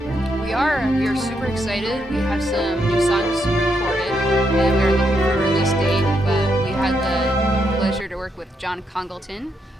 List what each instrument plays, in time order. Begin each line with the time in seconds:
Already playing: cello section D4, violin section A4
0.10 double bass section C2, cello section E4, violin section G4
0.54 cello section D4, viola section A#4 C5, violin section G5
0.76 double bass section G1, cello section C4
1.20 cello section A#3, viola section A#4 C5, violin section G5
1.43 double bass section F1, cello section A3, violin section A4
1.88 cello section C4, viola section A4 C5, violin section F5
2.11 double bass section C2, cello section D4, violin section C5
2.56 cello section E4, viola section A4 C5, violin section F5
2.77 double bass section A1, cello section F4, violin section D5
3.21 cello section E4, viola section A4 C5, violin section F5
3.43 double bass section A1, cello section F4
3.86 cello section A4, viola section A4 C5, violin section F5
4.08 double bass section C2, viola section E4 C5, cello section G4, violin section C5 G5
4.29 viola section G4 E5, violin section E5
4.51 viola section E4 C5, cello section E4, violin section G5
4.73 viola section G4 E5, cello section G4, violin section E5
4.95 viola section E4 C5, violin section G5
5.16 cello section F#4, viola section G4 E5, violin section E5
5.38 double bass section G1, cello section E4, viola section G4 D5, violin section B4 B5
5.59 viola section B4, violin section G5
5.82 viola section G4 D5, violin section B5
6.04 cello section D4, violin section G4 G5, viola section B4
6.25 viola section G4 D5, violin section A4 B5
6.47 viola section B4, violin section B4 G5
6.69 double bass section C2, cello section C4, viola section C5 E5, violin section C5 G5
7.15 cello section B3
7.36 cello section A3
7.60 viola section B4
7.82 cello section G3